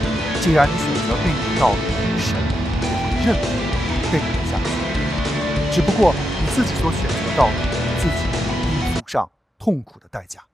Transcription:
0.02 D2 D3 F#3 A3 D4 B4, kick, crash
0.18 D2 D3 F#3 A3 D4, crash
0.28 C#5
0.33 B1 D3 F#3 A3 D4, snare, crash
0.48 D2 D3 F#3 A3 D4, kick, crash
0.60 B4, crash
0.64 A1 D3 F#3 A3 D4 A4, kick
0.80 D3 F#3 A3 D4, crash
0.91 A4, crash
0.95 A2 D3 F#3 A3 D4, snare
1.11 G#1 D3 F#3 A3 D4 B4, kick, crash
1.27 A1 A2 E3 A3 C#4 E4 A4, kick, crash
1.42 A1 A2 E3 A3 C#4 E4, crash
1.56 F#1 A2 E3 A3 C#4 E4, snare, crash
1.73 A1 A2 E3 A3 C#4 E4, kick, crash
1.89 E1 A2 E3 A3 C#4 E4, kick, snare
2.04 A2 E3 A3 C#4 E4, high tom
2.19 E2 A2 E3 A3 C#4 E4, mid tom
2.34 D2 A2 E3 A3 C#4 E4, floor tom
2.50 E1 E2 B2 E3 G#3 B3 E4, kick, crash
2.65 E1 E2 B2 E3 G#3 B3 E4, crash
2.74 kick
2.80 E1 E2 B2 E3 G#3 B3 E4, snare, crash
2.84 G5
2.95 E1 E2 B2 E3 G#3 B3 E4, crash
3.11 E1 E2 B2 E3 G#3 B3 E4, kick, crash
3.16 E5
3.26 E2 B2 E3 G#3 B3 E4, crash
3.30 D5
3.35 kick
3.41 G#1 E2 B2 E3 G#3 B3 E4, snare, crash
3.45 C5
3.56 E2 B2 E3 G#3 B3 E4 G4, crash
3.71 E1 E2 B2 E3 G#3 B3 E4, kick, crash
3.75 E3 E4
3.87 E1 E2 B2 E3 G#3 B3 D#4 E4, crash
3.96 kick
4.03 E1 E2 B2 E3 G#3 B3 D4 E4, snare, crash
4.17 E1 B2 E3 G#3 B3 E4, crash
4.21 E2 E4
4.33 E1 E2 B2 E3 G#3 B3 E4, kick, crash
4.37 E3
4.48 E2 B2 E3 G#3 B3 E4, crash
4.57 kick
4.63 C#2 E2 B2 E3 G#3 B3 E4 C5, snare, crash
4.67 E5
4.78 B2 E3 G#3 B3 E4, crash
4.83 E2 C5 E5
4.93 D2 D3 F#3 A3 D4 C5, kick, crash
4.97 D4 E5
5.09 D2 D3 F#3 A3 D4 F#4 D5, crash
5.18 kick
5.25 D2 D3 F#3 A3 D4 F#4 D5, snare, crash
5.41 D2 D3 F#3 A3 D4 F#4 D5, crash
5.56 D2 D3 F#3 A3 D4 D5, kick, crash
5.72 D3 F#3 A3 D4, crash
5.80 kick
5.88 G#2 D3 F#3 A3 D4, snare, crash
6.02 F#1 F#2 C#3 F#3 A3 C#4, kick, crash
6.17 F#1 F#2 C#3 F#3 A3 C#4, crash
6.32 F#1 F#2 C#3 F#3 A3 C#4, crash
6.41 kick
6.47 F#1 C#3 F#3 A3 C#4, snare, crash
6.51 F#2
6.63 F#1 F#2 C#3 F#3 A3 C#4, crash
6.78 F#1 F#2 C#3 F#3 A3 C#4, kick, crash
6.94 F#2 C#3 F#3 A3 C#4, crash
7.02 kick
7.09 A1 F#2 C#3 F#3 A3 C#4 C#5 E5, snare, crash
7.25 F#2 C#3 F#3 A3 C#4 C#5 E5, snare
7.39 E1 E2 B2 E3 G#3 B3 E4 C5, kick, crash
7.44 E5
7.55 E1 E2 B2 E3 G#3 B3 E4 B4 D5, crash
7.64 kick
7.71 E1 E2 B2 E3 G#3 B3 E4 B4, snare, crash
7.75 D5
7.86 E1 E2 B2 E3 G#3 B3 E4 D5, crash
7.91 B4
8.02 E1 E2 B2 E3 G#3 B3 E4 E5, kick, crash
8.16 E2 B2 E3 G#3 B3 E4, crash
8.25 kick
8.32 G#1 E2 B2 E3 G#3 B3 E4, snare, crash
8.47 E2 B2 E3 G#3 B3 E4 B5, crash
8.62 E1 E2 B2 E3 G#3 B3 E4, kick, crash
8.66 E3
8.78 E1 E2 B2 E3 G#3 B3 E4, crash
8.82 F#5
8.87 kick
8.93 E1 E2 B2 E3 G#3 B3 E4, snare, crash
8.97 E5

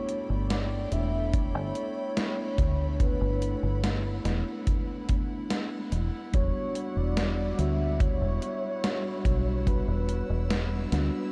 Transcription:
Already playing: A3 B3 D4 E4 A4 C#5 G5 B5
0.09 closed hi-hat
0.30 G1 D5
0.50 snare, closed hi-hat
0.90 E1 A3 B3 D4 E4 E5, closed hi-hat
1.34 C#5, kick, closed hi-hat
1.55 G1
1.75 closed hi-hat
2.16 A3 B3 D4 E4, snare, closed hi-hat
2.58 D2, kick, closed hi-hat
2.99 A3 B3 D4 E4 B4 F#5, kick, closed hi-hat
3.21 G1
3.42 closed hi-hat
3.63 G1
3.84 snare, closed hi-hat
4.24 E1 A3 B3 D4 E4, snare, closed hi-hat
4.67 kick, closed hi-hat
5.08 A3 B3 D4 E4, kick, closed hi-hat
5.50 snare, closed hi-hat
5.92 E1 G3, closed hi-hat
6.32 E1 G3 B3 D4 F#4 C#5, kick, closed hi-hat
6.75 closed hi-hat
6.96 E1 D5
7.17 snare, closed hi-hat
7.57 D2 G3 B3 D4 F#4 E5, closed hi-hat
8.00 C#5, kick, closed hi-hat
8.22 E1
8.42 closed hi-hat
8.83 G3 B3 D4 F#4, snare, closed hi-hat
9.25 B1 E6, kick, closed hi-hat
9.66 G3 B3 D4 F#4 B4, kick, closed hi-hat
9.88 E1
10.09 closed hi-hat
10.30 E1
10.50 snare, closed hi-hat
10.91 D2 G3 B3 D4 F#4, snare, closed hi-hat

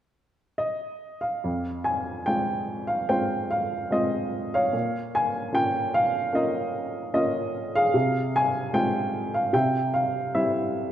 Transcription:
0.58 D#5
1.21 F5
1.44 F2
1.84 G#5
2.26 G#3 C4 F4 G5
2.87 F5
3.09 G#3 C4 F4 C5 G5
3.51 F5
3.91 G#3 C4 F4 D#5
4.54 C#5 F5
4.73 A#2
5.15 G#5
5.52 A#3 C#4 F4 G5
5.94 F5
6.33 A#3 C#4 F4 A#4 D#5
7.14 A#3 C#4 F4 D#5
7.75 G#4 F5
7.94 C3
8.36 G#5
8.73 G#3 C4 F4 G5
9.34 F5
9.53 C3 E5 G5
9.94 F5
10.35 G3 C4 E4 E5

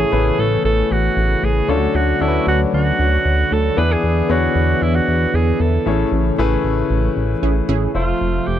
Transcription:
Already playing: A2 C#3 E3 A3 C#4 E4 G#4 C#5
0.12 A1 A3 B3 E4 G#4 B4
0.18 C#4
0.39 A1 A4
0.65 A1 A4
0.91 A1 F#4
1.17 A1
1.43 A1 G#4
1.68 D2 D3 F#3 A3 C#4 D4 F4 F#4 A4 C#5
1.75 F#4
1.95 D2 F#4
2.20 D2 A3 C#4 D4 E4 F#4 A4
2.28 B4
2.47 D2 F#4
2.73 D2 F#4
2.99 D2
3.25 D2
3.51 D2 A4
3.77 E2 E3 B3 D4 E4 G#4 B4 D5
3.92 G#4
4.04 E2
4.29 E2 B3 D4 E4 F#4 G#4 C#5
4.56 E2
4.82 E2 E4
4.95 F#4
5.08 E2
5.34 E2 G#4
5.60 E2 A4
5.86 A1 A2 C#3 E3 A3 C#4 E4 G#4 C#5
6.12 A1
6.38 A1 A3 C#4 E4 G#4 B4
6.64 A1
6.90 A1
7.16 A1
7.43 A1 C#4 E4 G#4
7.69 A1 C#4 E4 G#4
7.94 F1 C3 F3 A3 F4 C5 E5
8.21 F1
8.47 F1 G4

